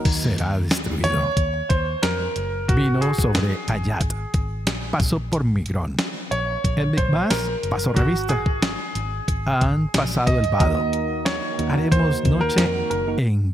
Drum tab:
CC |x---------------|----------------|----------------|----------------|
HH |x-x-x-x-x-x-x-x-|x-x-x-x-x-x-x-x-|x-x-x-x-x-x-x-x-|x-x-x-x-x-x-x-xx|
SD |----o-------o---|----o-------o---|----o-------o---|----o-------o---|
BD |o-------o-o-----|o--o----o-o---o-|--------o-o-----|o--o----o-o---o-|

CC |----------------|
HH |x-x-x-x-x-x-x-x-|
SD |----o-------o---|
BD |o-------o-o-----|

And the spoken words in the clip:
será destruido. Vino sobre Ayat, pasó por Migrón. En Migmas pasó revista. Han pasado el vado haremos noche en